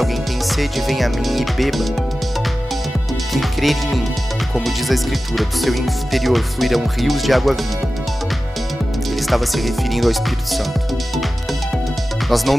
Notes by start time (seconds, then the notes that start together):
Already playing: E4 C#5 G#5
0.02 F#1 A3 C#4 E4 G#4 E5, kick
0.16 closed hi-hat, high conga
0.27 kick, open hi-hat
0.40 F#2, closed hi-hat
0.51 kick, clap, high conga
0.76 F#1, open hi-hat, high bongo
0.89 closed hi-hat, high conga
1.00 A3 C#4 E4 G#4, kick
1.13 F#1, closed hi-hat, low conga
1.24 A3 C#4 E4 G#4, open hi-hat
1.37 closed hi-hat, high conga
1.48 C#2 F#5, kick, clap
1.62 clap, closed hi-hat
1.73 F#1 A3 C#4 E4 G#4, cross-stick, open hi-hat, high bongo, high conga
1.87 closed hi-hat
1.97 A1 B3 C4 E4 G4 A4 G5, kick
2.11 B5, closed hi-hat, high conga
2.22 kick, open hi-hat
2.35 A2 E5 A5, closed hi-hat
2.46 kick, clap, high conga
2.71 A1 G5, open hi-hat, high bongo
2.84 closed hi-hat, high conga
2.95 kick
3.08 A1 B3 C4 E4 G4, closed hi-hat, low conga
3.20 open hi-hat
3.33 B3 C4 E4 G4, closed hi-hat, high bongo, high conga
3.43 E2 F#5, kick, clap
3.57 closed hi-hat
3.68 A1, cross-stick, open hi-hat, high conga
3.82 E5, closed hi-hat
3.92 A1 B3 C4 E4 G4, kick
4.06 closed hi-hat, high conga
4.17 kick, open hi-hat
4.31 A2, closed hi-hat
4.41 kick, clap, high conga
4.66 A1, open hi-hat, high bongo
4.79 closed hi-hat, high conga
4.90 B3 C4 E4 G4, kick
5.04 A1, closed hi-hat, low conga
5.15 kick, open hi-hat
5.28 closed hi-hat, high conga
5.39 E2, kick, clap
5.52 B3 C4 E4 G4, clap, closed hi-hat
5.63 A1, cross-stick, open hi-hat, high bongo, high conga
5.77 B3 C4 E4 G4, closed hi-hat
5.88 F#1 A3 C#4 E4 G#4 F#5, kick
6.01 closed hi-hat, high conga
6.12 E5 F#5, kick, open hi-hat
6.18 C#5
6.26 F#2, closed hi-hat
6.36 kick, clap, high conga
6.61 F#1 E5, open hi-hat, high bongo
6.74 closed hi-hat, high conga
6.85 kick
6.99 F#1 A3 C#4 E4 G#4, closed hi-hat, low conga
7.10 F#5, open hi-hat
7.23 A3 C#4 E4 G#4, closed hi-hat, high bongo, high conga
7.34 C#2 G#5, kick, clap
7.48 closed hi-hat
7.58 F#1, cross-stick, open hi-hat, high conga
7.72 closed hi-hat
7.83 F#1 A3 C#4 E4 G#4 E5, kick
7.97 closed hi-hat, high conga
8.07 A5, kick, open hi-hat
8.21 F#2, closed hi-hat
8.31 kick, clap, high conga
8.56 F#1, open hi-hat, high bongo
8.70 closed hi-hat, high conga
8.80 A3 C#4 E4 G#4, kick
8.94 F#1, closed hi-hat, low conga
9.05 A3 C#4 E4 G#4, open hi-hat
9.18 closed hi-hat, high conga
9.29 C#2, kick, clap
9.42 clap, closed hi-hat
9.53 F#1 A3 C#4 E4 G#4, cross-stick, open hi-hat, high bongo, high conga
9.67 closed hi-hat
9.78 A1 B3 C4 E4 G4 G5, kick
9.92 E5, closed hi-hat, high conga
10.03 kick, open hi-hat
10.14 A2 F#5 B5, closed hi-hat
10.26 kick, clap, high conga
10.51 A1 E5, open hi-hat, high bongo
10.65 closed hi-hat, high conga
10.76 kick
10.89 A1 B3 C4 E4 G4, closed hi-hat, low conga
11.00 open hi-hat
11.13 B3 C4 E4 G4 A5, closed hi-hat, high bongo, high conga
11.24 E2, kick, clap
11.38 closed hi-hat
11.49 A1, cross-stick, open hi-hat, high conga
11.62 G5, closed hi-hat
11.73 A1 B3 C4 E4 G4 F#5, kick
11.87 closed hi-hat, high conga
11.97 E5, kick, open hi-hat
12.11 A2, closed hi-hat
12.21 kick, clap, high conga
12.46 A1, open hi-hat, high bongo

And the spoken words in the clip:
alguém tem sede, venha a mim e beba. Quem crer em mim, como diz a Escritura, do seu interior fluirão rios de água viva. Ele estava se referindo ao Espírito Santo. Nós não